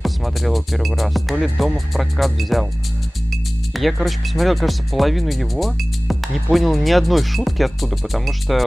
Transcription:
0.05 D2, kick, shaker
0.24 shaker
0.37 shaker
0.55 shaker
0.67 D2, shaker
0.85 claves, shaker
0.99 shaker
1.16 kick, shaker
1.29 D2, finger snap, shaker
1.48 shaker
1.60 kick, shaker
1.79 shaker
1.92 shaker
2.10 shaker
2.22 D2, shaker
2.40 claves, shaker
2.52 A1, kick, shaker
2.71 shaker
2.84 shaker
3.02 shaker
3.15 A1, shaker
3.32 claves, shaker
3.46 shaker
3.64 shaker
3.76 A1, finger snap, kick, shaker
3.95 shaker
4.08 shaker
4.25 claves, shaker
4.39 shaker
4.57 shaker
4.68 kick, shaker
4.88 shaker
4.99 A1, kick, shaker
5.18 shaker
5.31 shaker
5.49 shaker
5.62 A1, shaker
5.80 claves, shaker
5.93 shaker
6.10 kick, shaker
6.23 A1, finger snap, shaker
6.42 shaker
6.54 kick, shaker
6.73 shaker
6.86 shaker
7.04 shaker
7.17 shaker
7.34 claves, shaker
7.47 G1, kick, shaker
7.66 shaker
7.79 shaker
7.97 shaker
8.09 G1, shaker
8.27 claves, shaker
8.41 shaker
8.59 shaker

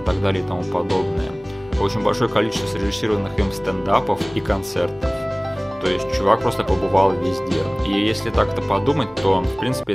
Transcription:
Already playing: B3
0.04 G1 G2 D3 G3 B3 D4 G4, kick, closed hi-hat
0.09 G4
0.32 G3 B3 D4 G4, closed hi-hat
0.38 F#4
0.60 G3 B3 D4 G4, closed hi-hat
0.65 G4
0.89 G1 G2 D3 G3 B3 D4 G4, snare, closed hi-hat
1.17 G3 B3 D4 G4, kick, closed hi-hat
1.44 G1 G3 B3 D4 G4, closed hi-hat
1.72 G1 G2 E3 G3 B3 E4 G4, kick, closed hi-hat
1.77 B4
1.99 G3 B3 E4 G4, closed hi-hat
2.27 G3 B3 E4 G4, closed hi-hat
2.31 B4
2.54 G1 G2 E3 G3 B3 E4 G4, snare, closed hi-hat
2.59 B4
2.81 G3 B3 E4 G4, kick, closed hi-hat
3.09 G1 G3 B3 E4 G4, closed hi-hat
3.14 B4
3.36 G1 G2 E3 G3 B3 E4 G4, kick, closed hi-hat
3.41 B4
3.64 G3 B3 E4 G4, closed hi-hat
3.92 G3 B3 E4 G4, closed hi-hat
4.19 G1 G2 E3 G3 B3 E4 G4, snare, closed hi-hat
4.47 G3 B3 E4 G4, kick, closed hi-hat
4.74 G1 G3 B3 E4 G4, closed hi-hat
5.01 G1 G2 E3 G3 C4 E4 G4 C5 E5, kick, closed hi-hat
5.16 E5
5.28 G3 C4 E4 G4 C5, closed hi-hat
5.45 G5
5.56 G3 C4 E4 G4 C5 D5, closed hi-hat
5.71 C6
5.82 G1 G2 E3 G3 C4 E4 G4 C5, snare, closed hi-hat
5.99 E5
6.10 G3 C4 E4 G4 C5, kick, closed hi-hat
6.27 G5
6.38 G1 G3 C4 E4 G4 C5 E5, closed hi-hat
6.55 C6
6.67 G1 G2 E3 G3 C4 E4 G4 C5, kick, closed hi-hat
6.82 E5
6.93 G3 C4 E4 G4 B4 C5, closed hi-hat
7.10 G5
7.21 G3 C4 E4 G4 C5, closed hi-hat
7.38 C6
7.50 G1 G2 E3 G3 C4 E4 G4 C5, snare, closed hi-hat
7.65 E5
7.76 G3 C4 E4 G4 C5, kick, closed hi-hat
7.93 G5
8.04 G1 G3 C4 D4 E4 G4, closed hi-hat
8.08 C5
8.19 E4 C6
8.32 G1 G2 E3 A3 C4 E4 G4 A4 B4, kick, closed hi-hat
8.49 E5
8.61 A3 C4 E4 G4 C5, closed hi-hat
8.75 A5
8.88 A3 C4 E4 G4 A4 C5, closed hi-hat
9.03 C6
9.15 G1 G2 E3 A3 C4 E4 G4 C5, snare, closed hi-hat
9.30 E5
9.42 A3 C4 E4 G4 C5, kick, closed hi-hat
9.58 A5
9.70 G1 A3 C4 E4 G4 C5 D5, closed hi-hat

